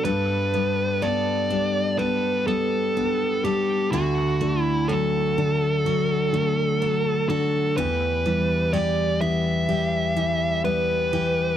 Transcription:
Already playing: B3 D4
0.05 G2 G3 A4 B4
0.54 G3 B3
1.02 B3 A4 D5
1.50 G3 D4
1.99 B3 A4 B4
2.47 G3 B3 A4
2.97 B3 D4
3.44 G3 G4 A4
3.92 D2 D3 F#4
4.41 D3 A3
4.63 E4
4.88 F#3 F#4 A4
5.38 D3 D4
5.85 F#3 F#4
6.33 D3 A3
6.82 F#3 D4
7.29 D3 F#4 A4
7.77 E2 G4 B4
8.26 E3 G3
8.73 G3 G4 D5
9.21 E3 B3 E5
9.69 G3 G4
10.16 E3 G3
10.65 G3 B3 B4
11.13 E3 G4

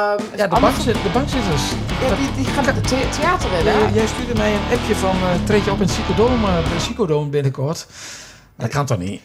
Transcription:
0.19 snare
0.56 C#1 C#2 G#2 C#3, kick, ride
0.75 C#1 C#2 G#2, ride
0.94 D1 D2 A2 D3, snare, ride
1.13 C#1 C#2 G#2, ride
1.32 C#1 C#2 G#2 C#3, kick, ride
1.52 G1 G2 D3 G3, kick, ride
1.71 C#1 C#2 G#2, snare, ride
1.89 C#1 C#2 G#2 C#3, kick, ride
2.09 C#1 C#2 G#2 C#3, kick, ride
2.27 C#1 C#2 G#2, ride
2.47 D1 D2 A2 D3, snare, ride
2.66 C#1 C#2 G#2, ride
2.84 C#1 C#2 G#2 C#3, kick, ride
3.03 G1 G2 D3 G3, kick, ride
3.22 C#1 C#2 G#2, snare, ride
3.41 C#1 C#2 G#2 C#3, kick, ride
3.60 C#1 C#2 G#2 C#3, kick, ride
3.79 C#1 C#2 G#2, ride
3.97 D1 D2 A2 D3, snare, ride
4.17 C#1 C#2 G#2, ride
4.35 D1 D2 A2 D3, kick, ride
4.56 ride
4.74 E1 E2 B2 E3, snare, ride
4.94 ride
5.12 C#1 C#2 G#2 C#3, snare
5.32 C#1 C#2 G#2, snare
5.51 D1 D2 A2 D3, high tom
5.70 C#1 C#2 G#2, high tom
5.88 D1 D2 A2 D3, mid tom
6.09 mid tom
6.27 E1 E2 B2 E3, floor tom
6.47 floor tom
6.65 C#1 C#2 G#2 C#3 G#3 E4, kick, snare, splash

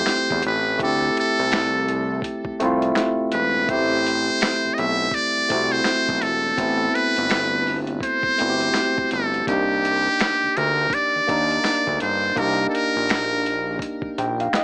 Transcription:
Already playing: A3 C4 E4 G4 C5
0.06 finger snap, snare, closed hi-hat
0.31 E2, kick
0.43 A1 B4, closed hi-hat
0.78 D2 A3 C4 E4, kick, closed hi-hat
0.83 G4 A4
1.17 A4, closed hi-hat
1.39 C2
1.52 finger snap, snare, closed hi-hat
1.88 closed hi-hat
2.22 kick, closed hi-hat
2.45 kick
2.59 C2 A3 C4 E4, closed hi-hat
2.65 F4
2.82 closed hi-hat
2.95 finger snap, snare, closed hi-hat
3.32 E1 B4, closed hi-hat
3.68 A1 A3 C4 E4 C5, kick, closed hi-hat
3.73 G4
4.07 closed hi-hat
4.41 finger snap, snare, closed hi-hat
4.65 B1
4.74 D#5, closed hi-hat
4.79 B1 E5
5.11 D5, kick, closed hi-hat
5.37 C2
5.49 C2 A3 C4 E4, kick, closed hi-hat
5.54 F#4
5.72 C5, closed hi-hat
5.84 finger snap, snare, closed hi-hat
6.09 B1, kick
6.21 E1 A4, closed hi-hat
6.57 A1 B3 C4 E4, kick, closed hi-hat
6.62 A4
6.95 B4, closed hi-hat
7.16 G1, closed hi-hat
7.30 finger snap, snare, closed hi-hat
7.67 open hi-hat
7.87 closed hi-hat
8.01 C5, kick, closed hi-hat
8.23 kick
8.38 G1 A3 C4 E4, closed hi-hat
8.43 F#4
8.50 G4
8.61 closed hi-hat
8.74 finger snap, snare, closed hi-hat
8.98 kick
9.11 G1 A4, closed hi-hat
9.34 closed hi-hat
9.47 C2 A#3 D4 D#4 G4, kick, closed hi-hat
9.52 G4
9.85 closed hi-hat
10.20 finger snap, snare, closed hi-hat
10.43 D2
10.57 D2 A#4, closed hi-hat
10.90 D5, kick, closed hi-hat
11.16 D#2
11.27 D#2 A#3 D4 D#4, kick, closed hi-hat
11.32 A#4
11.51 closed hi-hat
11.64 finger snap, snare, closed hi-hat
11.87 D2, kick
12.00 G1 C5, closed hi-hat
12.36 C2 A#3 D4 D#4 A#4, kick, closed hi-hat
12.40 G4
12.70 A4
12.75 A#4, closed hi-hat
12.96 A#1
13.09 finger snap, snare, closed hi-hat
13.46 closed hi-hat
13.79 kick, closed hi-hat
14.02 kick
14.18 A#1 G5, closed hi-hat
14.40 F5, closed hi-hat
14.53 D#5, finger snap, snare, closed hi-hat

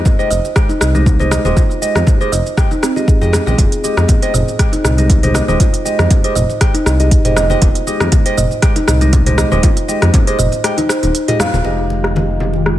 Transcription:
Already playing: G#3 G4 D#5
0.05 kick, muted conga, high conga, low conga, shaker
0.19 G#3 G4 C5 D#5, shaker
0.31 F1 D#5, shaker
0.45 muted conga, shaker
0.56 G#3 G4 G5, kick, cross-stick, shaker
0.69 D#4, muted conga, shaker
0.81 C2 D#5, cross-stick, shaker
0.95 G#3 D#4 G4 D#5, muted conga, high conga, shaker
1.06 kick, low conga, shaker
1.20 G#3 G4 C5 D#5, muted conga, high conga, shaker
1.31 D#5, cross-stick, high conga, shaker
1.45 D#1 G#3 G4 C5 D#5, high conga, shaker
1.56 F4, kick, muted conga, low conga, shaker
1.71 shaker
1.82 G#3 G4 D#5, muted conga, shaker
1.95 F2, cross-stick, high conga, shaker
2.07 kick, muted conga, high conga, low conga, shaker
2.21 G#3 G4 C5 D#5, shaker
2.32 F1 D#5, shaker
2.46 muted conga, shaker
2.57 G#3 G4 G5, kick, cross-stick, low conga, shaker
2.71 D#4, muted conga, high conga, shaker
2.83 C4, cross-stick, shaker
2.96 G#3 F4 G4 D#5, muted conga, shaker
3.08 G#4, kick, shaker
3.22 F2 G#3 G4 G#4 D#5, muted conga, shaker
3.33 G#4, cross-stick, low conga, shaker
3.47 A#1 G#3 G4 D#5, high conga, shaker
3.58 F1 F4, kick, closed hi-hat, muted conga, low conga, shaker
3.72 closed hi-hat, shaker
3.84 G#3 G4 D#5, muted conga, shaker
3.97 F2, cross-stick, high conga, shaker
4.08 kick, closed hi-hat, muted conga, high conga, low conga, shaker
4.22 G#3 G4 C5 D#5, closed hi-hat, shaker
4.34 F1 D#5, mid tom, shaker
4.48 muted conga, shaker
4.59 G#3 G4 G5, kick, cross-stick, closed hi-hat, shaker
4.73 D#4, closed hi-hat, muted conga, shaker
4.84 C2 D#5, cross-stick, mid tom, shaker
4.98 G#3 D#4 G4 D#5, closed hi-hat, muted conga, high conga, shaker
5.10 kick, closed hi-hat, low conga, shaker
5.23 G#3 G4 C5 D#5, closed hi-hat, mid tom, muted conga, high conga, shaker
5.34 D#5, cross-stick, high conga, shaker
5.48 D#1 G#3 G4 C5 D#5, high conga, shaker
5.60 F4, kick, closed hi-hat, muted conga, low conga, shaker
5.74 closed hi-hat, shaker
5.85 G#3 G4 D#5, muted conga, shaker
5.99 F2, cross-stick, high conga, shaker
6.11 kick, closed hi-hat, muted conga, high conga, low conga, shaker
6.24 G#3 G4 C5 D#5, closed hi-hat, shaker
6.35 F1 D#5, mid tom, shaker
6.50 muted conga, shaker
6.61 G#3 G4 G5, kick, cross-stick, closed hi-hat, shaker
6.74 D#4, closed hi-hat, muted conga, shaker
6.86 C2 D#5, cross-stick, shaker
7.00 G#3 D#4 G4 D#5, closed hi-hat, muted conga, shaker
7.11 kick, closed hi-hat, shaker
7.25 F1 G#3 G4 C5 D#5, closed hi-hat, mid tom, muted conga, shaker
7.36 D#5, cross-stick, low conga, shaker
7.50 G#3 G4 C5 D#5, high conga, shaker
7.62 F1 F4, kick, closed hi-hat, muted conga, low conga, shaker
7.75 closed hi-hat, shaker
7.87 G#3 G4 D#5, muted conga, shaker
8.00 F2, cross-stick, high conga, shaker
8.12 kick, closed hi-hat, muted conga, high conga, low conga, shaker
8.26 G#3 G4 C5 D#5, closed hi-hat, shaker
8.37 F1 D#5, mid tom, shaker
8.51 muted conga, shaker
8.62 G#3 G4 G5, kick, cross-stick, closed hi-hat, shaker
8.76 D#4, closed hi-hat, muted conga, shaker
8.88 C2 D#5, cross-stick, mid tom, shaker
9.01 G#3 D#4 G4 D#5, closed hi-hat, muted conga, high conga, shaker
9.13 kick, closed hi-hat, low conga, shaker
9.26 G#3 G4 C5 D#5, closed hi-hat, mid tom, muted conga, high conga, shaker
9.38 D#5, cross-stick, high conga, shaker
9.52 D#1 G#3 G4 C5 D#5, high conga, shaker
9.63 F4, kick, closed hi-hat, muted conga, low conga, shaker
9.77 closed hi-hat, shaker
9.88 G#3 G4 D#5, muted conga, shaker
10.02 F2, cross-stick, closed hi-hat, high conga, shaker
10.14 kick, closed hi-hat, muted conga, high conga, low conga, shaker
10.27 G#3 G4 C5 D#5, closed hi-hat, shaker
10.39 F1 D#5, mid tom, shaker
10.52 closed hi-hat, muted conga, shaker
10.64 G#3 G4 G5, cross-stick, closed hi-hat, shaker
10.78 D#4, closed hi-hat, muted conga, high conga, shaker
10.89 C5, cross-stick, shaker
11.03 D#1 D#4, closed hi-hat, muted conga, shaker
11.15 closed hi-hat, shaker
11.28 G#3 F4 G4 D#5, closed hi-hat, mid tom, muted conga, shaker
11.39 F5, cross-stick, low conga, shaker
11.53 D#1 F4, high conga, shaker
11.65 F1 D#3 G#3 F4 G4 D#5, crash, muted conga, shaker
11.79 shaker
11.90 muted conga, shaker
12.04 cross-stick, high conga, shaker
12.16 muted conga, high conga, shaker
12.30 shaker
12.40 low conga, shaker
12.53 muted conga, shaker
12.66 cross-stick, shaker

